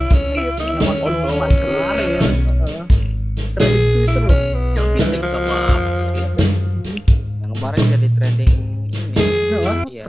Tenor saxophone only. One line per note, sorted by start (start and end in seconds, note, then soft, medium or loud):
0.00 0.15 E4 medium
0.14 0.35 C#4 medium
0.37 0.58 E4 medium
0.60 0.85 E4 medium
0.83 1.05 C#4 medium
1.05 1.32 E4 medium
1.30 2.65 C#4 loud
3.61 4.06 G#4 loud
4.07 4.29 E4 medium
4.29 4.56 C#4 medium
4.54 4.79 B3 medium
4.77 4.99 G#3 medium
5.00 5.22 E3 medium
5.22 6.58 F3 loud
9.19 9.63 G#4 medium
9.65 9.85 E4 medium